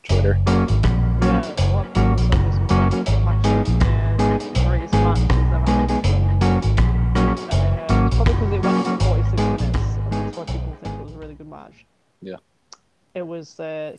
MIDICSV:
0, 0, Header, 1, 4, 480
1, 0, Start_track
1, 0, Key_signature, 6, "major"
1, 0, Tempo, 740741
1, 60, Time_signature, 4, 2, 24, 8
1, 8911, End_track
2, 0, Start_track
2, 0, Title_t, "Clean electric guitar"
2, 0, Program_c, 0, 27
2, 301, Note_on_c, 0, 54, 89
2, 303, Note_on_c, 0, 58, 89
2, 306, Note_on_c, 0, 61, 90
2, 308, Note_on_c, 0, 66, 90
2, 409, Note_off_c, 0, 54, 0
2, 410, Note_off_c, 0, 58, 0
2, 411, Note_off_c, 0, 61, 0
2, 412, Note_off_c, 0, 66, 0
2, 787, Note_on_c, 0, 54, 81
2, 788, Note_on_c, 0, 58, 90
2, 790, Note_on_c, 0, 61, 98
2, 792, Note_on_c, 0, 66, 85
2, 893, Note_off_c, 0, 54, 0
2, 894, Note_off_c, 0, 58, 0
2, 894, Note_off_c, 0, 61, 0
2, 896, Note_off_c, 0, 66, 0
2, 1267, Note_on_c, 0, 54, 68
2, 1271, Note_on_c, 0, 58, 75
2, 1273, Note_on_c, 0, 61, 68
2, 1274, Note_on_c, 0, 66, 82
2, 1374, Note_off_c, 0, 54, 0
2, 1376, Note_off_c, 0, 58, 0
2, 1377, Note_off_c, 0, 61, 0
2, 1378, Note_off_c, 0, 66, 0
2, 1749, Note_on_c, 0, 54, 85
2, 1751, Note_on_c, 0, 58, 91
2, 1755, Note_on_c, 0, 61, 83
2, 1755, Note_on_c, 0, 66, 99
2, 1856, Note_off_c, 0, 54, 0
2, 1857, Note_off_c, 0, 58, 0
2, 1859, Note_off_c, 0, 61, 0
2, 1859, Note_off_c, 0, 66, 0
2, 1894, Note_on_c, 0, 66, 54
2, 1896, Note_on_c, 0, 61, 52
2, 1899, Note_on_c, 0, 58, 49
2, 1901, Note_on_c, 0, 54, 43
2, 1948, Note_off_c, 0, 66, 0
2, 1949, Note_off_c, 0, 61, 0
2, 1951, Note_off_c, 0, 58, 0
2, 1952, Note_off_c, 0, 54, 0
2, 2229, Note_on_c, 0, 56, 68
2, 2232, Note_on_c, 0, 59, 76
2, 2234, Note_on_c, 0, 63, 84
2, 2236, Note_on_c, 0, 68, 75
2, 2337, Note_off_c, 0, 56, 0
2, 2338, Note_off_c, 0, 59, 0
2, 2339, Note_off_c, 0, 63, 0
2, 2340, Note_off_c, 0, 68, 0
2, 2712, Note_on_c, 0, 56, 75
2, 2714, Note_on_c, 0, 59, 90
2, 2717, Note_on_c, 0, 63, 87
2, 2720, Note_on_c, 0, 68, 90
2, 2819, Note_off_c, 0, 56, 0
2, 2820, Note_off_c, 0, 59, 0
2, 2822, Note_off_c, 0, 63, 0
2, 2823, Note_off_c, 0, 68, 0
2, 3190, Note_on_c, 0, 56, 74
2, 3194, Note_on_c, 0, 59, 73
2, 3195, Note_on_c, 0, 63, 83
2, 3198, Note_on_c, 0, 68, 88
2, 3299, Note_off_c, 0, 56, 0
2, 3301, Note_off_c, 0, 59, 0
2, 3301, Note_off_c, 0, 63, 0
2, 3303, Note_off_c, 0, 68, 0
2, 3674, Note_on_c, 0, 56, 87
2, 3677, Note_on_c, 0, 59, 87
2, 3678, Note_on_c, 0, 63, 84
2, 3681, Note_on_c, 0, 68, 88
2, 3781, Note_off_c, 0, 56, 0
2, 3782, Note_off_c, 0, 59, 0
2, 3783, Note_off_c, 0, 63, 0
2, 3785, Note_off_c, 0, 68, 0
2, 3821, Note_on_c, 0, 68, 64
2, 3823, Note_on_c, 0, 63, 55
2, 3825, Note_on_c, 0, 59, 57
2, 3828, Note_on_c, 0, 56, 49
2, 3874, Note_off_c, 0, 68, 0
2, 3875, Note_off_c, 0, 63, 0
2, 3876, Note_off_c, 0, 59, 0
2, 3878, Note_off_c, 0, 56, 0
2, 4154, Note_on_c, 0, 54, 78
2, 4154, Note_on_c, 0, 58, 76
2, 4158, Note_on_c, 0, 61, 82
2, 4159, Note_on_c, 0, 66, 93
2, 4261, Note_off_c, 0, 54, 0
2, 4261, Note_off_c, 0, 58, 0
2, 4263, Note_off_c, 0, 61, 0
2, 4264, Note_off_c, 0, 66, 0
2, 4634, Note_on_c, 0, 54, 84
2, 4636, Note_on_c, 0, 58, 87
2, 4639, Note_on_c, 0, 61, 90
2, 4641, Note_on_c, 0, 66, 85
2, 4741, Note_off_c, 0, 54, 0
2, 4742, Note_off_c, 0, 58, 0
2, 4744, Note_off_c, 0, 61, 0
2, 4744, Note_off_c, 0, 66, 0
2, 5113, Note_on_c, 0, 54, 77
2, 5117, Note_on_c, 0, 58, 88
2, 5119, Note_on_c, 0, 61, 87
2, 5121, Note_on_c, 0, 66, 92
2, 5221, Note_off_c, 0, 54, 0
2, 5222, Note_off_c, 0, 58, 0
2, 5223, Note_off_c, 0, 61, 0
2, 5225, Note_off_c, 0, 66, 0
2, 5593, Note_on_c, 0, 54, 88
2, 5597, Note_on_c, 0, 58, 91
2, 5599, Note_on_c, 0, 61, 90
2, 5600, Note_on_c, 0, 66, 88
2, 5700, Note_off_c, 0, 54, 0
2, 5702, Note_off_c, 0, 58, 0
2, 5703, Note_off_c, 0, 61, 0
2, 5704, Note_off_c, 0, 66, 0
2, 5738, Note_on_c, 0, 66, 65
2, 5742, Note_on_c, 0, 61, 55
2, 5744, Note_on_c, 0, 58, 56
2, 5746, Note_on_c, 0, 54, 42
2, 5793, Note_off_c, 0, 66, 0
2, 5795, Note_off_c, 0, 61, 0
2, 5796, Note_off_c, 0, 54, 0
2, 5796, Note_off_c, 0, 58, 0
2, 6075, Note_on_c, 0, 56, 86
2, 6078, Note_on_c, 0, 59, 78
2, 6081, Note_on_c, 0, 63, 83
2, 6083, Note_on_c, 0, 68, 79
2, 6181, Note_off_c, 0, 56, 0
2, 6182, Note_off_c, 0, 59, 0
2, 6183, Note_off_c, 0, 63, 0
2, 6185, Note_off_c, 0, 68, 0
2, 6552, Note_on_c, 0, 56, 78
2, 6555, Note_on_c, 0, 59, 76
2, 6557, Note_on_c, 0, 63, 85
2, 6559, Note_on_c, 0, 68, 81
2, 6658, Note_off_c, 0, 56, 0
2, 6660, Note_off_c, 0, 59, 0
2, 6661, Note_off_c, 0, 63, 0
2, 6662, Note_off_c, 0, 68, 0
2, 7027, Note_on_c, 0, 56, 81
2, 7030, Note_on_c, 0, 59, 80
2, 7033, Note_on_c, 0, 63, 83
2, 7035, Note_on_c, 0, 68, 88
2, 7135, Note_off_c, 0, 56, 0
2, 7136, Note_off_c, 0, 59, 0
2, 7138, Note_off_c, 0, 63, 0
2, 7139, Note_off_c, 0, 68, 0
2, 7510, Note_on_c, 0, 56, 80
2, 7514, Note_on_c, 0, 59, 83
2, 7516, Note_on_c, 0, 63, 78
2, 7516, Note_on_c, 0, 68, 88
2, 7615, Note_off_c, 0, 56, 0
2, 7617, Note_off_c, 0, 59, 0
2, 7618, Note_off_c, 0, 63, 0
2, 7619, Note_off_c, 0, 68, 0
2, 7654, Note_on_c, 0, 68, 60
2, 7657, Note_on_c, 0, 63, 53
2, 7659, Note_on_c, 0, 59, 48
2, 7661, Note_on_c, 0, 56, 42
2, 7707, Note_off_c, 0, 68, 0
2, 7709, Note_off_c, 0, 63, 0
2, 7710, Note_off_c, 0, 59, 0
2, 7711, Note_off_c, 0, 56, 0
2, 8911, End_track
3, 0, Start_track
3, 0, Title_t, "Fingered electric bass"
3, 0, Program_c, 1, 33
3, 66, Note_on_c, 1, 30, 93
3, 403, Note_off_c, 1, 30, 0
3, 453, Note_on_c, 1, 32, 87
3, 533, Note_off_c, 1, 32, 0
3, 546, Note_on_c, 1, 34, 83
3, 883, Note_off_c, 1, 34, 0
3, 1029, Note_on_c, 1, 30, 82
3, 1155, Note_off_c, 1, 30, 0
3, 1270, Note_on_c, 1, 32, 85
3, 1396, Note_off_c, 1, 32, 0
3, 1418, Note_on_c, 1, 34, 79
3, 1498, Note_off_c, 1, 34, 0
3, 1507, Note_on_c, 1, 30, 86
3, 1717, Note_off_c, 1, 30, 0
3, 1754, Note_on_c, 1, 30, 85
3, 1879, Note_off_c, 1, 30, 0
3, 1995, Note_on_c, 1, 32, 88
3, 2331, Note_off_c, 1, 32, 0
3, 2381, Note_on_c, 1, 34, 83
3, 2461, Note_off_c, 1, 34, 0
3, 2473, Note_on_c, 1, 32, 80
3, 2810, Note_off_c, 1, 32, 0
3, 2955, Note_on_c, 1, 35, 87
3, 3081, Note_off_c, 1, 35, 0
3, 3195, Note_on_c, 1, 32, 85
3, 3321, Note_off_c, 1, 32, 0
3, 3343, Note_on_c, 1, 34, 78
3, 3424, Note_off_c, 1, 34, 0
3, 3435, Note_on_c, 1, 35, 89
3, 3854, Note_off_c, 1, 35, 0
3, 3916, Note_on_c, 1, 30, 106
3, 4253, Note_off_c, 1, 30, 0
3, 4304, Note_on_c, 1, 32, 85
3, 4384, Note_off_c, 1, 32, 0
3, 4395, Note_on_c, 1, 34, 93
3, 4732, Note_off_c, 1, 34, 0
3, 4876, Note_on_c, 1, 30, 97
3, 5002, Note_off_c, 1, 30, 0
3, 5115, Note_on_c, 1, 32, 84
3, 5242, Note_off_c, 1, 32, 0
3, 5261, Note_on_c, 1, 34, 91
3, 5355, Note_off_c, 1, 34, 0
3, 5355, Note_on_c, 1, 30, 94
3, 5564, Note_off_c, 1, 30, 0
3, 5836, Note_on_c, 1, 32, 91
3, 6171, Note_off_c, 1, 32, 0
3, 6221, Note_on_c, 1, 34, 82
3, 6302, Note_off_c, 1, 34, 0
3, 6315, Note_on_c, 1, 32, 81
3, 6650, Note_off_c, 1, 32, 0
3, 6794, Note_on_c, 1, 35, 91
3, 6919, Note_off_c, 1, 35, 0
3, 7033, Note_on_c, 1, 32, 90
3, 7159, Note_off_c, 1, 32, 0
3, 7178, Note_on_c, 1, 34, 87
3, 7258, Note_off_c, 1, 34, 0
3, 7270, Note_on_c, 1, 35, 89
3, 7687, Note_off_c, 1, 35, 0
3, 8911, End_track
4, 0, Start_track
4, 0, Title_t, "Drums"
4, 61, Note_on_c, 9, 42, 82
4, 126, Note_off_c, 9, 42, 0
4, 305, Note_on_c, 9, 42, 80
4, 369, Note_off_c, 9, 42, 0
4, 442, Note_on_c, 9, 42, 45
4, 507, Note_off_c, 9, 42, 0
4, 540, Note_on_c, 9, 42, 70
4, 544, Note_on_c, 9, 36, 90
4, 547, Note_on_c, 9, 37, 88
4, 604, Note_off_c, 9, 42, 0
4, 609, Note_off_c, 9, 36, 0
4, 612, Note_off_c, 9, 37, 0
4, 791, Note_on_c, 9, 42, 60
4, 856, Note_off_c, 9, 42, 0
4, 927, Note_on_c, 9, 42, 48
4, 991, Note_off_c, 9, 42, 0
4, 1020, Note_on_c, 9, 42, 102
4, 1085, Note_off_c, 9, 42, 0
4, 1263, Note_on_c, 9, 42, 76
4, 1328, Note_off_c, 9, 42, 0
4, 1410, Note_on_c, 9, 42, 53
4, 1475, Note_off_c, 9, 42, 0
4, 1505, Note_on_c, 9, 37, 109
4, 1506, Note_on_c, 9, 36, 95
4, 1508, Note_on_c, 9, 42, 70
4, 1570, Note_off_c, 9, 37, 0
4, 1571, Note_off_c, 9, 36, 0
4, 1573, Note_off_c, 9, 42, 0
4, 1743, Note_on_c, 9, 42, 80
4, 1807, Note_off_c, 9, 42, 0
4, 1886, Note_on_c, 9, 42, 53
4, 1951, Note_off_c, 9, 42, 0
4, 1983, Note_on_c, 9, 42, 88
4, 2048, Note_off_c, 9, 42, 0
4, 2228, Note_on_c, 9, 42, 82
4, 2293, Note_off_c, 9, 42, 0
4, 2367, Note_on_c, 9, 42, 44
4, 2432, Note_off_c, 9, 42, 0
4, 2464, Note_on_c, 9, 42, 63
4, 2471, Note_on_c, 9, 36, 89
4, 2472, Note_on_c, 9, 37, 96
4, 2529, Note_off_c, 9, 42, 0
4, 2536, Note_off_c, 9, 36, 0
4, 2537, Note_off_c, 9, 37, 0
4, 2716, Note_on_c, 9, 42, 66
4, 2781, Note_off_c, 9, 42, 0
4, 2852, Note_on_c, 9, 42, 45
4, 2917, Note_off_c, 9, 42, 0
4, 2948, Note_on_c, 9, 42, 93
4, 3013, Note_off_c, 9, 42, 0
4, 3193, Note_on_c, 9, 42, 72
4, 3258, Note_off_c, 9, 42, 0
4, 3340, Note_on_c, 9, 42, 56
4, 3405, Note_off_c, 9, 42, 0
4, 3433, Note_on_c, 9, 36, 95
4, 3433, Note_on_c, 9, 37, 107
4, 3436, Note_on_c, 9, 42, 74
4, 3498, Note_off_c, 9, 36, 0
4, 3498, Note_off_c, 9, 37, 0
4, 3501, Note_off_c, 9, 42, 0
4, 3671, Note_on_c, 9, 42, 74
4, 3736, Note_off_c, 9, 42, 0
4, 3813, Note_on_c, 9, 42, 47
4, 3878, Note_off_c, 9, 42, 0
4, 3913, Note_on_c, 9, 42, 90
4, 3978, Note_off_c, 9, 42, 0
4, 4155, Note_on_c, 9, 42, 75
4, 4220, Note_off_c, 9, 42, 0
4, 4292, Note_on_c, 9, 42, 44
4, 4357, Note_off_c, 9, 42, 0
4, 4388, Note_on_c, 9, 42, 73
4, 4394, Note_on_c, 9, 36, 87
4, 4396, Note_on_c, 9, 37, 96
4, 4453, Note_off_c, 9, 42, 0
4, 4459, Note_off_c, 9, 36, 0
4, 4461, Note_off_c, 9, 37, 0
4, 4636, Note_on_c, 9, 37, 54
4, 4638, Note_on_c, 9, 42, 65
4, 4700, Note_off_c, 9, 37, 0
4, 4703, Note_off_c, 9, 42, 0
4, 4774, Note_on_c, 9, 42, 47
4, 4838, Note_off_c, 9, 42, 0
4, 4867, Note_on_c, 9, 42, 97
4, 4932, Note_off_c, 9, 42, 0
4, 5111, Note_on_c, 9, 42, 68
4, 5176, Note_off_c, 9, 42, 0
4, 5258, Note_on_c, 9, 42, 55
4, 5323, Note_off_c, 9, 42, 0
4, 5353, Note_on_c, 9, 36, 106
4, 5357, Note_on_c, 9, 37, 99
4, 5360, Note_on_c, 9, 42, 80
4, 5418, Note_off_c, 9, 36, 0
4, 5422, Note_off_c, 9, 37, 0
4, 5425, Note_off_c, 9, 42, 0
4, 5591, Note_on_c, 9, 46, 52
4, 5656, Note_off_c, 9, 46, 0
4, 5734, Note_on_c, 9, 42, 51
4, 5798, Note_off_c, 9, 42, 0
4, 5832, Note_on_c, 9, 42, 90
4, 5897, Note_off_c, 9, 42, 0
4, 6075, Note_on_c, 9, 42, 85
4, 6140, Note_off_c, 9, 42, 0
4, 6210, Note_on_c, 9, 42, 48
4, 6275, Note_off_c, 9, 42, 0
4, 6309, Note_on_c, 9, 42, 71
4, 6313, Note_on_c, 9, 36, 87
4, 6317, Note_on_c, 9, 37, 91
4, 6374, Note_off_c, 9, 42, 0
4, 6378, Note_off_c, 9, 36, 0
4, 6382, Note_off_c, 9, 37, 0
4, 6559, Note_on_c, 9, 42, 63
4, 6624, Note_off_c, 9, 42, 0
4, 6693, Note_on_c, 9, 42, 50
4, 6758, Note_off_c, 9, 42, 0
4, 6788, Note_on_c, 9, 42, 97
4, 6852, Note_off_c, 9, 42, 0
4, 7030, Note_on_c, 9, 42, 74
4, 7095, Note_off_c, 9, 42, 0
4, 7179, Note_on_c, 9, 42, 54
4, 7243, Note_off_c, 9, 42, 0
4, 7270, Note_on_c, 9, 36, 106
4, 7274, Note_on_c, 9, 37, 103
4, 7276, Note_on_c, 9, 42, 71
4, 7335, Note_off_c, 9, 36, 0
4, 7339, Note_off_c, 9, 37, 0
4, 7341, Note_off_c, 9, 42, 0
4, 7511, Note_on_c, 9, 42, 74
4, 7576, Note_off_c, 9, 42, 0
4, 7651, Note_on_c, 9, 42, 53
4, 7716, Note_off_c, 9, 42, 0
4, 8911, End_track
0, 0, End_of_file